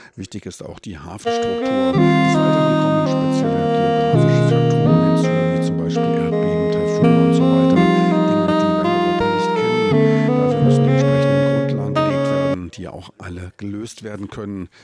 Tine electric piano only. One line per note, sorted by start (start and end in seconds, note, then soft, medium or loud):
1.95 4.09 D#3 medium
1.95 4.10 G3 medium
1.95 4.11 C4 medium
2.00 4.12 F4 medium
4.13 4.86 B2 medium
4.13 4.82 D#3 medium
4.13 4.87 C#4 medium
4.13 4.87 F4 medium
4.83 4.93 D#3 soft
4.83 6.99 A#3 medium
4.83 7.00 C4 medium
4.89 7.00 E3 medium
4.89 7.01 G#4 medium
7.02 7.75 E3 medium
7.02 7.75 A#3 medium
7.02 7.76 C4 medium
7.02 7.76 G#4 medium
7.72 9.87 F3 medium
7.72 9.88 G3 medium
7.72 9.89 D#4 medium
7.78 9.90 G4 medium
9.91 10.64 D3 medium
9.91 10.64 B3 medium
9.91 10.65 C#4 medium
9.91 10.65 A4 medium
10.62 12.54 C#3 medium
10.62 12.54 A#3 medium
10.66 12.54 G#4 medium
10.66 12.54 C5 medium